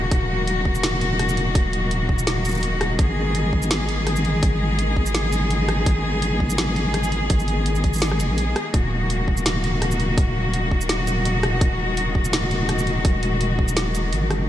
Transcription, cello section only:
0.00 8.70 D#3 medium
0.00 2.95 F#3 medium
0.00 2.95 A#3 medium
0.00 2.95 F#4 medium
2.99 8.70 G#3 medium
2.99 8.70 B3 medium
2.99 8.70 G#4 medium
8.74 14.49 D#3 medium
8.74 14.45 F#3 medium
8.74 11.58 A#3 medium
8.74 14.45 F#4 medium
11.61 14.46 G#3 medium

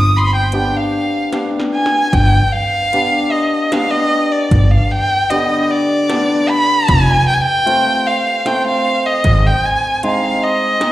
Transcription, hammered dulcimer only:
0.53 0.93 B3 medium
0.53 0.93 D4 medium
0.53 0.93 G4 medium
1.32 1.73 B3 soft
1.32 1.73 D4 medium
1.32 1.73 G4 medium
2.93 3.33 B3 medium
2.93 3.33 D4 medium
2.93 3.33 G4 medium
3.72 4.12 B3 medium
3.72 4.13 D4 medium
3.72 4.13 G4 medium
5.30 6.94 D3 medium
5.30 5.70 B3 medium
5.30 5.71 G4 medium
6.09 6.49 B3 medium
6.09 6.49 D4 medium
6.09 6.50 G4 medium
7.66 8.06 A3 medium
7.66 8.07 C4 medium
7.66 8.07 F4 medium
8.45 8.85 A3 medium
8.45 8.85 C4 medium
8.45 8.85 F4 medium
10.03 10.78 G#3 medium
10.03 10.43 C4 medium
10.03 10.43 D#4 medium
10.80 10.92 G#3 medium
10.80 10.92 C4 soft
10.80 10.92 D#4 medium

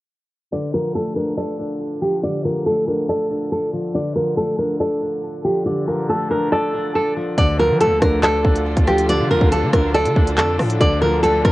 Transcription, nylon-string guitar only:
0.52 0.70 D5 medium
0.74 0.91 A#4 medium
0.95 1.13 A4 medium
1.16 1.34 A#4 medium
1.37 1.98 A4 medium
2.02 2.20 G4 medium
2.24 2.41 D5 medium
2.45 2.63 A#4 medium
2.66 2.84 A4 medium
2.88 3.05 A#4 medium
3.09 3.49 A4 medium
3.52 3.70 A4 medium
3.95 4.13 D5 medium
4.16 4.34 A#4 medium
4.37 4.55 A4 medium
4.59 4.77 A#4 medium
4.80 5.41 A4 medium
5.45 5.62 G4 medium
5.66 5.84 D5 medium
5.88 6.05 A#4 medium
6.09 6.27 A4 medium
6.31 6.48 A#4 medium
6.52 6.92 A4 medium
6.95 7.13 A4 medium
7.38 7.55 D5 loud
7.59 7.77 A#4 medium
7.81 7.98 A4 medium
8.02 8.20 A#4 medium
8.23 8.84 A4 loud
8.87 9.05 G4 medium
9.09 9.27 D5 loud
9.31 9.48 A#4 medium
9.52 9.70 A4 medium
9.73 9.91 A#4 medium
9.94 10.35 A4 medium
10.38 10.55 A4 medium
10.80 10.98 D5 medium
11.02 11.20 A#4 medium
11.23 11.41 A4 medium
11.45 11.52 A#4 medium

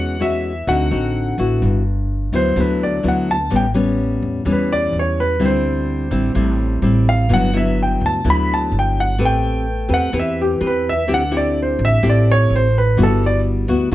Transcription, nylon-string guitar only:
0.00 0.65 E3 soft
0.00 0.17 G#3 medium
0.00 0.17 C#4 medium
0.00 0.17 F#4 medium
0.20 0.52 G#3 soft
0.20 0.52 C#4 soft
0.20 0.52 F#4 soft
0.67 1.60 D3 medium
0.67 0.87 C4 medium
0.67 0.88 D#4 medium
0.67 0.88 F#4 medium
0.91 1.34 C4 medium
0.91 1.35 D#4 soft
0.91 1.35 F#4 medium
1.38 1.82 B3 medium
1.38 1.82 E4 medium
1.38 1.82 F#4 medium
1.62 2.54 G2 medium
2.33 2.53 F#3 medium
2.33 2.53 B3 medium
2.33 2.53 E4 medium
2.56 3.49 D3 medium
2.56 3.00 F#3 medium
2.56 3.00 B3 medium
2.56 3.00 E4 medium
3.03 3.35 F#3 medium
3.03 3.36 B3 soft
3.03 3.36 E4 medium
3.50 4.43 A2 medium
3.50 3.65 G3 medium
3.50 3.65 B3 soft
3.50 3.65 C#4 medium
3.74 4.42 G3 medium
3.74 4.42 B3 medium
3.74 4.42 C#4 medium
4.45 5.38 E3 medium
4.45 5.36 G3 medium
4.45 5.37 B3 medium
4.45 5.37 C#4 medium
5.39 6.32 D3 medium
5.39 6.07 G3 medium
5.39 6.07 C4 medium
5.39 6.08 E4 medium
6.11 6.31 G3 medium
6.11 6.31 C4 medium
6.11 6.31 E4 medium
6.35 7.28 A2 medium
6.35 6.79 G3 medium
6.35 6.79 C4 medium
6.35 6.79 E4 medium
6.82 7.28 G3 soft
6.82 7.28 C4 medium
6.82 7.28 E4 medium
7.29 8.22 G2 medium
7.29 7.49 F#3 medium
7.29 7.50 B3 medium
7.29 7.50 E4 medium
7.53 8.21 F#3 medium
7.53 8.21 B3 medium
7.53 8.21 E4 medium
8.24 9.17 D3 medium
8.24 9.15 F#3 medium
8.24 9.16 B3 medium
8.24 9.16 E4 medium
9.18 10.11 A3 medium
9.18 9.66 C4 medium
9.18 9.66 G4 medium
9.18 9.66 B4 medium
9.89 10.09 C4 medium
9.89 10.10 G4 medium
9.89 10.10 B4 medium
10.13 11.06 E3 medium
10.13 10.57 C4 medium
10.13 10.57 G4 medium
10.13 10.57 B4 medium
10.61 10.93 C4 medium
10.61 10.93 G4 medium
10.61 10.93 B4 medium
11.07 12.00 D3 medium
11.07 11.22 C4 medium
11.07 11.22 E4 medium
11.07 11.22 G4 medium
11.31 11.99 C4 medium
11.31 11.99 E4 medium
11.31 11.99 G4 medium
12.03 12.95 A2 medium
12.03 12.66 C4 medium
12.03 12.67 E4 medium
12.03 12.67 G4 medium
12.98 13.90 G3 medium
12.98 13.65 B3 medium
12.98 13.65 E4 medium
12.98 13.65 F#4 medium
13.69 13.88 B3 medium
13.69 13.89 E4 medium
13.69 13.89 F#4 medium
13.91 13.95 D3 medium

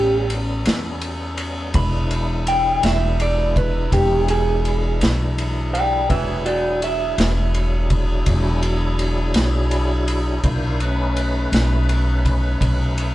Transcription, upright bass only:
0.00 0.62 A1 loud
0.66 1.71 E2 medium
1.75 2.80 E1 loud
2.84 3.88 E1 loud
3.92 4.97 E1 loud
5.01 6.05 B1 medium
6.10 7.14 E1 medium
7.18 8.23 E1 medium
8.27 9.32 E1 loud
9.35 10.40 B1 medium
10.44 11.49 B1 medium
11.52 12.57 B1 loud
12.61 13.15 B1 medium

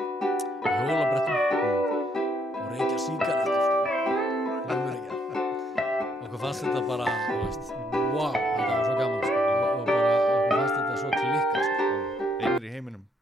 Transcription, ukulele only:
0.00 0.20 D4 soft
0.00 0.21 F#4 soft
0.00 0.21 B4 medium
0.21 0.62 D4 medium
0.21 0.62 F#4 medium
0.21 0.62 G4 medium
0.21 0.61 B4 medium
0.62 0.86 D4 soft
0.62 0.86 F#4 soft
0.62 0.86 B4 medium
0.86 1.27 D4 medium
0.86 1.27 G4 medium
0.86 1.25 B4 medium
1.26 1.50 D4 soft
1.26 1.50 F#4 soft
1.26 1.50 B4 soft
1.50 1.91 D4 medium
1.50 1.91 F#4 medium
1.50 1.91 G4 medium
1.50 1.90 B4 medium
1.91 2.15 D4 soft
1.91 2.15 F#4 medium
1.91 2.15 B4 medium
2.15 2.55 C4 medium
2.15 2.54 E4 medium
2.15 2.55 G4 medium
2.15 2.53 B4 medium
2.54 2.78 C4 soft
2.54 2.79 E4 soft
2.54 2.78 B4 medium
2.79 3.20 C4 medium
2.79 3.19 E4 medium
2.79 3.19 G4 medium
2.79 3.18 B4 medium
3.19 3.43 C4 soft
3.19 3.43 E4 soft
3.19 3.43 B4 soft
3.43 3.83 C4 medium
3.43 3.82 E4 medium
3.43 3.83 G4 medium
3.43 3.85 B4 medium
3.83 4.05 C4 soft
3.83 4.05 E4 soft
4.06 4.47 C4 medium
4.06 4.46 E4 medium
4.06 4.47 G4 medium
4.06 4.44 B4 medium
4.46 4.69 C4 soft
4.46 4.70 E4 soft
4.46 4.70 B4 soft
4.69 5.11 D4 medium
4.69 5.10 F#4 medium
4.69 5.11 A4 medium
4.69 5.09 C5 medium
5.10 5.33 D4 soft
5.10 5.34 F#4 soft
5.10 5.35 C5 medium
5.34 5.76 D4 medium
5.34 5.76 F#4 medium
5.34 5.75 A4 medium
5.34 5.74 C5 medium
5.75 5.99 D4 soft
5.75 5.99 C5 medium
6.00 6.41 D4 medium
6.00 6.40 F#4 medium
6.00 6.41 A4 medium
6.00 6.39 C5 medium
6.40 6.64 D4 soft
6.40 6.64 F#4 soft
6.40 6.64 C5 medium
6.64 7.05 D4 medium
6.64 7.04 F#4 medium
6.64 7.05 A4 medium
6.64 7.04 C5 medium
7.05 7.28 D4 soft
7.05 7.29 F#4 soft
7.05 7.29 C5 soft
7.29 7.69 D4 medium
7.29 7.68 E4 medium
7.29 7.69 G4 medium
7.29 7.68 B4 medium
7.69 7.92 D4 soft
7.69 7.92 E4 soft
7.69 7.93 B4 medium
7.92 8.33 D4 medium
7.92 8.33 E4 loud
7.92 8.33 G4 medium
7.92 8.32 B4 medium
8.33 8.57 D4 soft
8.33 8.57 E4 soft
8.33 8.57 B4 soft
8.57 8.98 D4 medium
8.57 8.97 E4 medium
8.57 8.98 G4 medium
8.57 8.95 B4 medium
8.97 9.22 D4 soft
8.97 9.21 E4 soft
8.97 9.21 B4 soft
9.22 9.63 D4 medium
9.22 9.63 E4 medium
9.22 9.63 G4 medium
9.22 9.61 B4 medium
9.62 9.85 D4 soft
9.62 9.87 E4 soft
9.62 9.86 B4 medium
9.86 10.27 D4 medium
9.86 10.27 G4 medium
9.86 10.27 A4 medium
9.86 10.26 A#4 medium
10.27 10.50 D4 soft
10.27 10.51 G4 soft
10.27 10.51 A#4 soft
10.51 10.92 D4 medium
10.51 10.91 G4 medium
10.51 10.91 A4 medium
10.92 11.14 D4 soft
10.92 11.15 G4 soft
11.15 11.56 D4 medium
11.15 11.54 G4 medium
11.15 11.53 A#4 medium
11.54 11.77 D4 soft
11.54 11.78 G4 soft
11.54 11.78 A#4 soft
11.78 12.19 D4 medium
11.78 12.19 G4 medium
11.78 12.19 A4 medium
11.78 12.18 A#4 medium
12.19 12.42 D4 soft
12.19 12.41 G4 soft
12.19 12.42 A#4 medium
12.42 12.58 C4 medium
12.42 12.58 F4 medium
12.42 12.58 G4 medium
12.42 12.58 A#4 medium

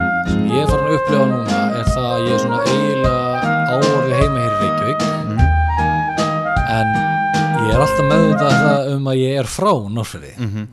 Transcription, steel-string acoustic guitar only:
0.25 0.47 F3 medium
0.25 0.47 G#3 medium
0.25 0.47 C4 medium
0.25 0.47 D#4 medium
1.07 1.28 G#3 medium
1.07 1.28 A#3 medium
1.07 1.28 C4 soft
1.07 1.28 D#4 soft
1.45 1.67 G#3 soft
1.45 1.67 A#3 soft
1.45 1.67 C4 soft
1.45 1.67 D#4 medium
2.26 2.47 G#3 soft
2.26 2.46 A#3 medium
2.26 2.46 C4 soft
2.26 2.46 D#4 medium
2.66 2.86 G#3 medium
2.66 2.86 A#3 soft
2.66 2.86 C4 soft
2.66 2.86 D#4 medium
3.42 3.63 D#3 medium
3.42 3.63 G3 soft
3.42 3.63 A#3 medium
3.42 3.63 D#4 medium
3.81 4.02 D#3 soft
3.81 4.02 G3 medium
3.81 4.02 A#3 medium
3.81 4.02 D#4 soft
4.60 4.80 D#3 medium
4.60 4.81 G3 medium
4.60 4.80 A#3 soft
4.60 4.80 D#4 soft
4.99 5.20 D#3 medium
4.99 5.20 G3 soft
4.99 5.20 A#3 medium
4.99 5.20 D#4 medium
5.78 5.98 D#3 medium
5.78 5.99 G3 soft
5.78 5.98 A#3 soft
5.78 5.98 D#4 soft
6.17 6.37 D#3 medium
6.17 6.37 G3 soft
6.17 6.37 A#3 soft
6.17 6.37 D#4 soft
6.94 7.14 D#3 medium
6.94 7.14 G3 medium
6.94 7.14 A#3 soft
6.94 7.14 D#4 medium
7.33 7.53 D#3 medium
7.33 7.54 G3 soft
7.33 7.54 A#3 medium
7.33 7.53 D#4 medium
8.10 8.30 D#3 medium
8.10 8.30 G#3 soft
8.10 8.30 C4 soft
8.10 8.30 D#4 medium
8.49 8.70 D#3 medium
8.49 8.70 G#3 soft
8.49 8.70 C4 soft
8.49 8.69 D#4 medium

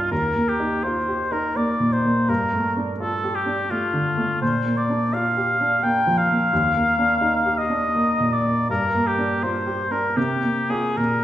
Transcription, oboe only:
0.00 0.11 F4 soft
0.11 0.50 A#4 soft
0.48 0.85 G4 soft
0.83 1.34 C5 soft
1.32 1.58 A#4 soft
1.56 1.94 D5 soft
1.92 2.30 C5 soft
2.29 2.76 A#4 soft
2.99 3.37 A4 soft
3.35 3.72 G4 soft
3.70 4.41 F4 soft
4.42 4.79 C5 medium
4.77 5.15 D5 soft
5.13 5.84 F5 medium
5.83 6.19 G5 medium
6.17 7.60 F5 medium
7.58 8.34 D#5 medium
8.32 8.69 D5 medium
8.70 9.08 A#4 medium
9.07 9.44 G4 soft
9.43 9.93 C5 medium
9.92 10.18 A#4 soft
10.17 10.71 G4 soft
10.70 10.98 G#4 soft
10.97 11.23 A#4 soft

